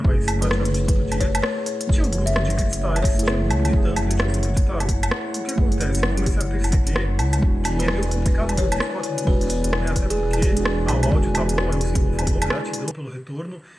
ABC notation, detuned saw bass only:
X:1
M:4/4
L:1/16
Q:"Swing 16ths" 1/4=130
K:F#m
V:1 name="Detuned saw bass" clef=bass
F,,,12 z4 | F,,,3 F,,,8- F,,,3 C,,2 | F,,,12 z4 | F,,,3 F,,,8- F,,,3 C,,2 |
E,,,12 z4 | E,,,3 E,,,8- E,,,3 B,,,2 | E,,,12 z4 |]